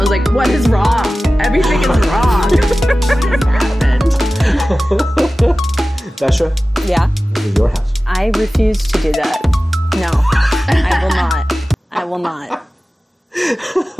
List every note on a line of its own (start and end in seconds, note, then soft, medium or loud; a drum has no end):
0.00 1.23 G#3 medium
0.00 0.23 B3 medium
0.00 1.23 B3 medium
0.00 1.23 D#4 medium
0.00 0.22 B4 loud
0.00 0.65 D#5 medium
0.00 0.85 G#5 medium
0.06 0.25 B1 loud
0.06 0.83 B5 medium
0.06 closed hi-hat medium
0.26 0.47 G#1 loud
0.26 0.42 G#3 medium
0.26 0.41 G#4 medium
0.26 1.25 D#6 loud
0.26 kick loud
0.26 closed hi-hat medium
0.45 0.64 B1 loud
0.45 0.61 G#3 medium
0.45 0.61 G#4 medium
0.45 1.24 D#7 medium
0.45 snare loud
0.45 closed hi-hat medium
0.65 0.84 G#2 loud
0.65 0.81 A3 medium
0.65 0.81 A4 medium
0.65 kick loud
0.65 closed hi-hat medium
0.85 1.04 G#1 loud
0.85 1.01 B3 medium
0.85 1.00 B4 medium
0.85 1.24 B5 loud
0.85 kick loud
0.85 closed hi-hat medium
0.92 closed hi-hat medium
0.98 closed hi-hat medium
1.05 1.21 G#3 medium
1.05 1.20 G#4 medium
1.05 1.24 G#5 medium
1.05 snare loud
1.05 closed hi-hat medium
1.10 closed hi-hat medium
1.10 closed hi-hat soft
1.15 closed hi-hat medium
1.18 closed hi-hat soft
1.20 closed hi-hat medium
1.24 1.91 E1 loud
1.24 1.53 D#3 medium
1.24 4.37 E3 medium
1.24 1.53 D#4 loud
1.24 2.81 E4 medium
1.24 2.81 G#4 medium
1.24 2.81 B4 loud
1.24 2.23 E5 medium
1.24 kick loud
1.24 closed hi-hat medium
1.44 2.43 G#5 medium
1.44 closed hi-hat medium
1.55 1.63 E3 medium
1.55 1.62 E4 medium
1.64 2.01 F#3 medium
1.64 2.01 F#4 medium
1.64 2.42 B5 medium
1.64 closed hi-hat medium
1.84 2.82 E6 loud
1.84 closed hi-hat medium
1.94 2.22 E1 loud
1.94 kick loud
2.03 2.19 E3 medium
2.03 2.19 E4 medium
2.03 2.82 E7 medium
2.03 snare loud
2.03 closed hi-hat medium
2.23 2.52 E1 loud
2.23 2.39 F#3 medium
2.23 2.38 F#4 medium
2.23 kick loud
2.23 closed hi-hat medium
2.43 2.80 G#3 medium
2.43 2.80 G#4 medium
2.43 2.82 B5 loud
2.43 closed hi-hat medium
2.49 2.81 E1 loud
2.49 kick loud
2.49 closed hi-hat medium
2.56 closed hi-hat medium
2.63 2.82 G#5 medium
2.63 snare loud
2.63 closed hi-hat medium
2.68 closed hi-hat medium
2.68 closed hi-hat soft
2.73 closed hi-hat medium
2.76 closed hi-hat soft
2.78 closed hi-hat medium
2.82 3.39 A1 loud
2.82 4.39 A3 medium
2.82 3.38 B3 medium
2.82 4.39 C#4 loud
2.82 3.38 B4 loud
2.82 3.81 E5 medium
2.82 closed hi-hat medium
3.02 4.01 A5 medium
3.02 open hi-hat medium
3.22 4.00 C#6 medium
3.22 closed hi-hat medium
3.41 3.79 A1 loud
3.41 3.58 A3 medium
3.41 3.57 A4 medium
3.41 4.40 E6 loud
3.41 kick loud
3.41 closed hi-hat medium
3.61 3.77 A3 medium
3.61 3.77 A4 medium
3.61 4.40 E7 medium
3.61 snare loud
3.61 closed hi-hat medium
3.81 4.00 A1 loud
3.81 3.97 B3 medium
3.81 3.97 B4 medium
3.81 kick loud
3.81 closed hi-hat medium
4.01 4.32 A1 loud
4.01 4.17 C#4 medium
4.01 4.16 C#5 medium
4.01 4.40 C#6 medium
4.01 kick loud
4.01 closed hi-hat soft
4.06 closed hi-hat soft
4.11 closed hi-hat medium
4.16 closed hi-hat medium
4.20 4.36 A3 medium
4.20 4.36 A4 medium
4.20 4.40 A5 medium
4.20 snare loud
4.20 closed hi-hat medium
4.26 closed hi-hat medium
4.31 4.40 A2 loud
4.31 closed hi-hat medium
4.36 closed hi-hat medium
4.40 5.35 C#2 loud
4.40 5.39 E5 medium
4.40 kick loud
4.40 closed hi-hat medium
4.60 5.59 G#5 medium
4.60 closed hi-hat medium
4.79 5.57 C#6 medium
4.79 closed hi-hat medium
4.99 5.98 E6 loud
4.99 closed hi-hat medium
5.19 5.98 E7 medium
5.19 snare loud
5.19 closed hi-hat medium
5.39 5.96 C#2 loud
5.39 kick loud
5.39 closed hi-hat medium
5.59 5.98 C#6 medium
5.59 closed hi-hat medium
5.64 closed hi-hat medium
5.69 closed hi-hat medium
5.74 closed hi-hat medium
5.78 5.98 G#5 medium
5.78 snare loud
5.78 closed hi-hat medium
5.98 closed hi-hat medium
6.18 closed hi-hat medium
6.28 6.94 G#1 loud
6.28 kick loud
6.38 closed hi-hat medium
6.57 closed hi-hat medium
6.77 snare loud
6.77 closed hi-hat soft
6.88 closed hi-hat medium
6.97 7.54 G#2 loud
6.97 kick loud
6.97 closed hi-hat medium
7.17 closed hi-hat medium
7.36 snare loud
7.36 open hi-hat medium
7.56 8.51 E1 loud
7.56 kick loud
7.56 closed hi-hat medium
7.76 closed hi-hat medium
7.96 closed hi-hat medium
8.15 closed hi-hat medium
8.35 snare loud
8.35 closed hi-hat medium
8.55 9.12 E1 loud
8.55 kick medium
8.55 closed hi-hat medium
8.74 closed hi-hat medium
8.80 closed hi-hat medium
8.85 closed hi-hat medium
8.90 closed hi-hat medium
8.94 snare loud
8.94 closed hi-hat medium
9.14 10.13 E5 medium
9.14 closed hi-hat medium
9.24 snare medium
9.34 10.32 A5 medium
9.34 closed hi-hat medium
9.44 9.94 E2 loud
9.44 kick loud
9.53 10.31 C#6 medium
9.53 closed hi-hat medium
9.73 10.72 E6 loud
9.73 closed hi-hat medium
9.93 10.12 C#2 loud
9.93 10.72 E7 medium
9.93 snare loud
9.93 closed hi-hat medium
9.98 closed hi-hat medium
10.03 closed hi-hat medium
10.08 closed hi-hat medium
10.13 10.32 A1 loud
10.13 kick loud
10.13 closed hi-hat medium
10.32 10.64 A1 loud
10.32 10.72 C#6 medium
10.32 kick loud
10.32 closed hi-hat medium
10.52 10.72 A5 medium
10.52 snare loud
10.52 open hi-hat medium
10.63 10.71 A2 loud
10.72 11.67 C#2 loud
10.72 11.71 E5 medium
10.72 kick loud
10.72 closed hi-hat medium
10.92 11.74 G#5 medium
10.92 closed hi-hat medium
11.11 11.74 C#6 medium
11.11 closed hi-hat medium
11.31 11.74 E6 loud
11.31 closed hi-hat medium
11.51 11.74 E7 medium
11.51 snare loud
11.51 closed hi-hat medium
11.70 11.74 C#2 loud
11.70 kick loud
11.70 closed hi-hat medium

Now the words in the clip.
was like, "What is wrong? Everything is wrong. what has happened?" Besha, Yeah. what was your house? I refuse to do that. No, I will not. I will not.